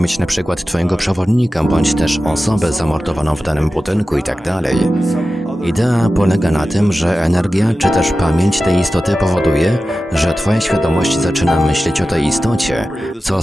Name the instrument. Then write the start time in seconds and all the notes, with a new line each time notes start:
grand piano
Already playing: G2 F3 A3 B3 E4 A4 B4 E5
1.63 C2 G2 D3 A3 A#3 E4
4.71 G2 F3 A3 B3 E4
6.00 F3 G3 A3 D4
7.81 C3 G3 A#3 C4 G5
7.85 D4 E4 A#4 E5
8.61 E5
9.04 C#5
9.14 D5
9.37 E4 G4 C5
9.89 D5
10.15 E5
10.70 G4 A#4 E5
10.95 C#3 G3 A#3 E4
11.47 A#4 E5 G5
12.24 A#3 C4 E4
13.02 G4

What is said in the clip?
mieć na przykład Twojego przewodnika, bądź też osobę zamordowaną w danym budynku i tak dalej. Idea polega na tym, że energia czy też pamięć tej istoty powoduje, że Twoja świadomość zaczyna myśleć o tej istocie, co